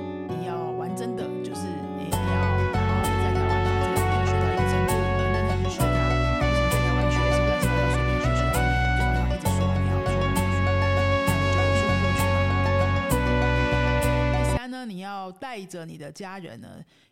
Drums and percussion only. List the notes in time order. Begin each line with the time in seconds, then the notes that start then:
2.12 shaker
3.04 shaker
3.96 shaker
4.89 shaker
5.80 shaker
6.72 shaker
7.62 shaker
8.54 shaker
9.01 shaker
9.46 shaker
10.36 shaker
11.28 shaker
12.19 shaker
13.10 shaker
14.02 shaker